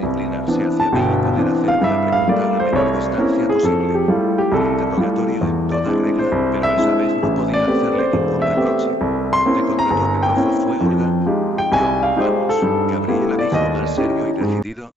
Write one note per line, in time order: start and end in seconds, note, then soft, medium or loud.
0.03 0.42 C2 medium
0.48 0.80 E3 medium
0.48 0.80 B3 soft
0.48 0.80 C4 soft
0.48 0.80 D4 medium
0.80 0.93 A5 medium
0.93 1.32 G1 medium
0.93 1.32 B2 medium
0.93 1.66 G5 medium
1.37 1.69 E3 medium
1.37 1.69 B3 soft
1.37 1.70 C4 soft
1.37 1.70 D4 medium
1.68 1.82 F5 medium
1.81 2.21 G2 medium
1.81 2.13 E5 medium
2.12 2.27 F5 medium
2.27 2.59 G3 medium
2.27 2.60 A3 soft
2.27 2.59 A#3 soft
2.27 2.60 F4 medium
2.27 2.58 D5 medium
2.60 2.73 C5 medium
2.73 3.12 C2 medium
2.73 3.16 C#5 medium
3.18 3.49 A#3 medium
3.18 3.50 C4 medium
3.18 3.50 C#4 soft
3.18 3.50 E4 medium
3.18 3.48 A#4 medium
3.50 3.63 G#4 medium
3.63 4.02 F2 medium
3.63 3.93 A4 medium
3.95 4.08 G4 medium
4.08 4.40 G3 medium
4.08 4.39 A3 soft
4.08 4.40 E4 medium
4.08 4.40 F4 medium
4.38 4.52 G4 medium
4.52 4.91 C2 medium
4.52 4.95 A4 medium
4.97 5.29 G3 medium
4.97 5.29 A3 medium
4.97 5.29 E4 soft
4.97 5.30 F4 medium
5.41 5.81 E2 medium
5.72 6.14 D5 medium
5.86 6.18 G#3 medium
5.86 6.19 C4 soft
5.86 6.19 D4 soft
5.86 6.19 E4 medium
6.19 6.60 C5 medium
6.32 6.71 C2 medium
6.63 7.05 E5 loud
6.77 7.09 G#3 medium
6.77 7.09 C4 soft
6.77 7.09 D4 soft
6.77 7.09 E4 medium
7.23 7.62 A1 medium
7.54 7.95 D5 medium
7.67 7.99 A3 medium
7.67 7.99 B3 soft
7.67 7.99 C4 medium
7.67 7.99 G4 medium
7.93 7.96 B4 medium
7.98 8.40 C5 medium
8.13 8.52 E1 medium
8.42 8.84 E5 medium
8.57 8.89 A3 medium
8.57 8.89 B3 medium
8.57 8.89 C4 medium
8.57 8.89 G4 medium
9.01 9.40 C2 medium
9.33 9.74 C6 loud
9.45 9.78 A#3 medium
9.45 9.78 C4 medium
9.45 9.78 C#4 medium
9.45 9.78 E4 medium
9.79 10.20 A#5 medium
9.90 10.30 G1 medium
10.22 10.64 G5 medium
10.36 10.68 A#3 medium
10.36 10.68 C4 medium
10.36 10.68 C#4 medium
10.36 10.68 E4 medium
10.81 11.20 F2 medium
10.81 11.20 F3 medium
11.26 11.58 G#3 medium
11.26 11.58 D#4 soft
11.26 11.58 F4 medium
11.26 11.58 G4 medium
11.58 11.72 G5 medium
11.72 12.10 C2 medium
11.72 12.02 G#5 medium
12.03 12.16 F5 medium
12.16 12.48 G#3 medium
12.16 12.48 D#4 medium
12.16 12.48 F4 medium
12.16 12.48 G4 medium
12.16 12.47 C5 medium
12.49 12.90 A4 medium
12.62 13.01 G2 medium
13.08 13.39 A3 medium
13.08 13.39 B3 medium
13.08 13.39 E4 medium
13.08 13.39 F4 soft
13.08 13.39 G4 medium
13.39 13.51 D5 medium
13.52 13.90 D#2 medium
13.52 13.71 D#5 medium
13.97 14.28 C#4 medium
13.97 14.28 D#4 soft
13.97 14.28 E4 medium
13.97 14.28 G4 medium
14.41 14.63 G#2 medium